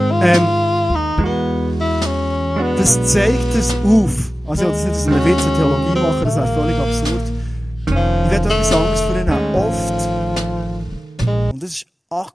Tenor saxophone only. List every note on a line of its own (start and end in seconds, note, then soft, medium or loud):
0.00 0.13 C4 medium
0.12 0.96 F4 medium
0.95 1.21 D#4 medium
1.25 1.73 B3 medium
1.80 2.08 E4 medium
2.06 2.63 C#4 medium
2.62 2.83 B3 medium
2.86 2.91 A#3 soft
2.86 4.28 B3 medium
4.58 5.08 G#3 medium
5.11 5.91 C#4 medium
5.95 6.21 C4 medium
6.25 7.58 A#3 medium
7.95 8.43 F3 medium
8.49 9.25 A3 medium
9.31 9.60 G#3 medium
9.59 10.93 F3 medium
11.27 11.51 G#3 medium